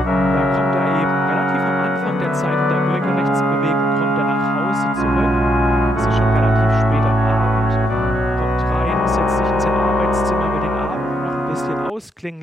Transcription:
X:1
M:3/4
L:1/16
Q:1/4=61
K:F#m
V:1 name="Pipe organ"
e4 f4- f e d f | ^e8 g4 | f3 e d c B c d c B c | ^d6 ^B ^A G4 |]
V:2 name="Pipe organ" clef=bass
[C,F,C^A]8 [D,F,B,B]4 | [C,G,CG]8 [B,,,B,,G,C^E]4 | [A,,,A,,A,CF]8 [B,,,B,,F,B,F]4 | [^B,,,^B,,G,^DF]8 [C,=B,C^E]4 |]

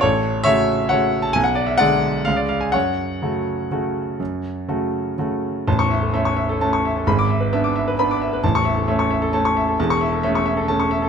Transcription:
X:1
M:3/4
L:1/16
Q:1/4=131
K:F#m
V:1 name="Grand piano"
[Ac]4 [ce]4 [cf]3 a | g f d e [df]4 ^e d e g | [cf]12- | [cf]8 z4 |
[K:A] a c' e A e c' e A a c' e A | b d' e B e d' e B b d' e B | a c' e A e c' e A a c' e A | a c' e A e c' e A a c' e A |]
V:2 name="Grand piano"
A,,,4 [C,A,F]4 [C,A,F]4 | B,,,4 [D,G,G]4 [C,,C,G,G]4 | F,,4 [C,A,F]4 [C,A,F]4 | F,,4 [C,A,F]4 [C,A,F]4 |
[K:A] [A,,,,A,,,]4 [A,C]4 [A,C]4 | [G,,,G,,]4 [B,D]4 [B,D]4 | [A,,,,A,,,]4 [A,C]4 [A,C]4 | [E,,,E,,]4 [A,C]4 [A,C]4 |]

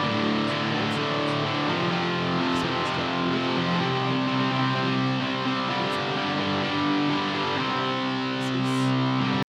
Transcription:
X:1
M:4/4
L:1/8
Q:1/4=127
K:Clyd
V:1 name="Distorted electric guitar" clef=bass
[D,,A,,D,]2 [D,,A,,D,] [D,,A,,D,] [D,,A,,D,]2 [D,,A,,D,] [=F,,C,=F,] | [=F,,C,=F,]2 [F,,C,F,] [F,,C,F,] [F,,C,F,]2 [F,,C,F,] [F,,C,F,] | [C,G,C]2 [C,G,C] [C,G,C] [C,G,C]2 [C,G,C] [C,G,C] | [G,,D,G,]2 [G,,D,G,] [G,,D,G,] [G,,D,G,]2 [G,,D,G,] [G,,D,G,] |
[C,G,C]6- [C,G,C] [G,,D,G,] |]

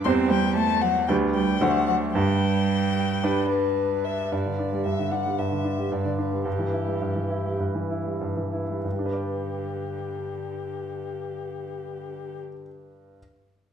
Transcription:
X:1
M:4/4
L:1/16
Q:1/4=109
K:G
V:1 name="Violin"
c'2 g2 a2 f2 g2 g2 f2 f2 | g8- g2 B4 e2 | d4 e2 f2 e4 d2 B2 | G8 z8 |
G16- | G16 |]
V:2 name="Cello" clef=bass
C2 G,2 A,2 F,2 G,2 G,2 F,2 F,2 | G,12- G,2 z2 | z4 G,4 z4 G,4 | z4 E,4 z4 E,4 |
D,16- | D,16 |]
V:3 name="Grand piano" clef=bass
[E,,G,Cc]8 [D,,G,DB]4 [D,,A,Dc]4 | G,,8 [G,DB]8 | G,, D, D G, G,, D, D G, G,, D, D G, G,, D, D G, | G,, E, E G, G,, E, E G, G,, E, E G, G,, E, E G, |
[G,,G,DBd]16- | [G,,G,DBd]16 |]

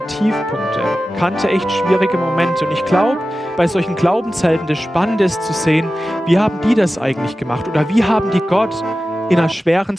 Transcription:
X:1
M:2/4
L:1/8
Q:"Swing" 1/4=113
K:C
V:1 name="Flugelhorn"
z A d c | z F B2 | c3 D | A2 G2 |
F3 E | A2 G E | D2 z D | A2 G2 |
E3 E |]
V:2 name="Accordion"
z [A,DG] z [A,DG] | z [B,DG] z [B,DG] | z [CEG] z [CEG] | z [CEG] z [CEG] |
z [A,CF] z [A,CF] | z [G,CE] z [G,CE] | z [A,DF] z [A,DF] | z [G,B,E] z [G,B,E] |
z [A,CE] z [A,CE] |]
V:3 name="Accordion" clef=bass
D,2 A,,2 | G,,2 G,,2 | C,2 G,,2 | C,2 G,,2 |
F,,2 C,2 | E,2 E,2 | D,2 A,,2 | E,2 B,,2 |
A,,2 A,,2 |]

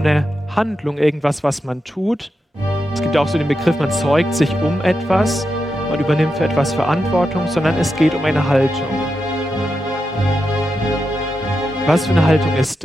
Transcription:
X:1
M:4/4
L:1/8
Q:1/4=95
K:Gphr
V:1 name="Violin section"
z8 | d d d d d d d d | d d d d d d d d | f f f f f f f f |
f f f f f f f f |]
V:2 name="Synth texture"
z8 | [Bdg]8- | [Bdg]8 | [Acf]8- |
[Acf]8 |]
V:3 name="Violin section"
z8 | G G G G G G G G | G G G G G G G G | A A A A A A A A |
A A A A A A A A |]
V:4 name="Viola section"
z8 | B, B, B, B, B, B, B, B, | B, B, B, B, B, B, B, B, | C C C C C C C C |
C C C C C C C C |]
V:5 name="Cello section" clef=bass
z8 | G,,2 G,,2 G,,2 G,,2 | G,,2 G,,2 G,,2 G,,2 | G,,2 G,,2 G,,2 G,,2 |
G,,2 G,,2 G,,2 G,,2 |]
V:6 name="Double bass section" clef=bass
z8 | G,,,2 G,,,2 G,,,2 G,,,2 | G,,,2 G,,,2 G,,,2 G,,,2 | G,,,2 G,,,2 G,,,2 G,,,2 |
G,,,2 G,,,2 G,,,2 G,,,2 |]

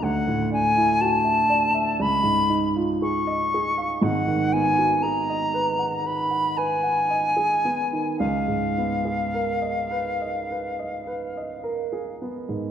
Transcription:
X:1
M:4/4
L:1/16
Q:1/4=58
K:C#mix
V:1 name="Flute"
f2 g2 =a4 b2 z2 c'4 | f2 g2 a4 b2 g6 | e12- e2 z2 |]
V:2 name="Grand piano"
=D,, =A,, =D =E F =e =d e C,, G,, ^D ^E G ^d G ^e | [G,,,G,,] D, B, F G d B f B f B f d G B, D, | C,, G,, B, G A d B d B d B d A G B, G,, |]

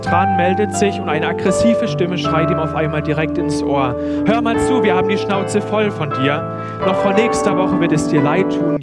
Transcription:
X:1
M:3/4
L:1/16
Q:1/4=81
K:Am
V:1 name="Harp"
g4 f4 d4 | e12 | [EA]4 [c^f]4 [ce]4 | [Bd] [GB] [A^c]6 [^FB]4 |]
V:2 name="Harp"
[G,,G,A]2 F,2 B,2 A2 B,2 D,2 | E,,2 E,2 D2 A2 D2 B,,2 | (3[A,,,A,,]2 C2 E2 (3E,2 C2 E,2 (3E2 E,2 E2 | (3[A,,,A,,]2 B,2 D2 (3E,2 B,2 E,2 (3D2 E,2 D2 |]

